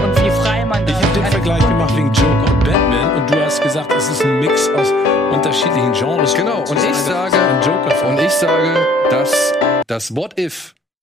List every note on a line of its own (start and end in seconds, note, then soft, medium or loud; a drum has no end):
0.00 0.12 G1 medium
0.00 0.20 B3 medium
0.00 0.17 E4 medium
0.00 0.20 G4 medium
0.00 0.16 B4 medium
0.00 0.20 B4 medium
0.00 0.16 C#5 medium
0.00 0.19 D5 medium
0.16 0.64 A1 loud
0.16 0.99 A2 medium
0.16 0.90 C#4 medium
0.16 0.90 E4 medium
0.16 0.90 A4 medium
0.16 2.13 C#5 medium
0.16 0.90 C#5 medium
0.16 kick loud
0.16 closed hi-hat medium
0.45 closed hi-hat medium
0.74 0.98 A1 loud
0.74 closed hi-hat medium
0.88 closed hi-hat soft
1.02 1.27 A1 medium
1.02 1.51 C#4 medium
1.02 1.51 E4 medium
1.02 1.51 A4 medium
1.02 1.51 B4 medium
1.02 kick loud
1.02 snare loud
1.02 clap medium
1.02 closed hi-hat medium
1.31 1.55 A1 medium
1.31 closed hi-hat medium
1.31 floor tom medium
1.59 1.84 A1 loud
1.59 2.08 C#4 medium
1.59 2.08 E4 medium
1.59 2.08 A4 medium
1.59 2.09 C#5 medium
1.59 kick loud
1.59 closed hi-hat medium
1.89 2.13 A2 medium
1.89 closed hi-hat medium
2.17 2.41 A1 loud
2.17 2.66 C#4 medium
2.17 2.66 E4 medium
2.17 2.66 A4 medium
2.17 2.66 B4 loud
2.17 kick loud
2.17 snare medium
2.17 clap medium
2.17 closed hi-hat medium
2.32 high tom medium
2.47 2.70 A1 loud
2.47 closed hi-hat medium
2.47 mid tom loud
2.61 floor tom medium
2.74 3.56 G2 medium
2.74 2.99 B3 loud
2.74 2.99 D4 loud
2.74 2.99 G4 loud
2.74 2.99 B4 loud
2.74 2.99 D5 loud
3.02 3.27 B3 medium
3.02 3.27 D4 medium
3.02 3.27 G4 medium
3.02 3.27 B4 medium
3.02 3.27 E5 loud
3.32 3.80 B3 medium
3.32 3.81 D4 medium
3.32 3.81 G4 medium
3.32 3.81 B4 medium
3.32 3.81 C#5 medium
3.32 3.61 D5 medium
3.62 3.69 D5 loud
3.89 4.38 B3 medium
3.89 4.38 D4 medium
3.89 4.38 G4 medium
3.89 4.38 B4 medium
3.89 3.99 B4 medium
3.89 4.38 E5 medium
4.20 4.48 A4 medium
4.46 4.95 B3 medium
4.46 4.95 D4 medium
4.46 4.95 G4 medium
4.46 4.77 A4 medium
4.46 4.95 B4 medium
4.46 4.95 D5 medium
4.78 6.44 G4 medium
5.05 5.86 G2 medium
5.05 5.28 B3 loud
5.05 5.28 D4 medium
5.05 5.29 G4 medium
5.05 5.29 B4 medium
5.05 5.29 C#5 loud
5.33 5.57 B3 medium
5.33 5.57 D4 medium
5.33 5.57 G4 medium
5.33 5.57 B4 medium
5.33 5.57 E5 medium
5.62 6.10 B3 medium
5.62 6.10 D4 medium
5.62 6.10 G4 medium
5.62 6.10 B4 medium
5.62 6.10 D5 medium
6.18 6.66 B3 medium
6.18 6.67 D4 medium
6.18 6.67 G4 medium
6.18 6.67 B4 medium
6.18 6.67 D5 loud
6.75 7.24 B3 loud
6.75 7.24 D4 medium
6.75 7.24 G4 medium
6.75 7.24 B4 medium
6.75 7.24 C#5 loud
7.33 8.15 C3 medium
7.33 7.57 D4 loud
7.33 7.57 E4 loud
7.33 7.57 G4 loud
7.33 7.57 C5 loud
7.33 7.57 D5 loud
7.61 7.85 D4 medium
7.61 7.85 E4 medium
7.61 7.85 G4 medium
7.61 7.85 C5 medium
7.61 7.86 D5 medium
7.90 8.38 D4 medium
7.90 8.38 E4 medium
7.90 8.38 G4 medium
7.90 8.38 C5 medium
7.90 8.18 D5 loud
7.90 8.38 E5 medium
8.19 8.48 D5 loud
8.48 8.96 D4 medium
8.48 8.96 E4 medium
8.48 8.96 G4 medium
8.48 8.75 B4 medium
8.48 8.96 C5 medium
8.48 8.96 D5 medium
8.76 9.33 C5 medium
9.04 9.53 D4 medium
9.04 9.53 E4 medium
9.04 9.53 G4 medium
9.04 9.53 C5 medium
9.04 9.53 D5 medium
9.33 9.82 D5 medium
9.61 9.82 C3 medium
9.61 9.82 D4 loud
9.61 9.82 E4 medium
9.61 9.82 G4 medium
9.61 9.82 C5 medium
9.61 9.82 E5 loud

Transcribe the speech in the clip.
und wie frei man da Ich habe den Vergleich Figur gemacht begibt. wegen Joker und Batman und du hast gesagt, es ist ein Mix aus unterschiedlichen Genres. Genau, und ich sagen, das sage- ein Joker-Film. Und ich sage, dass das What If,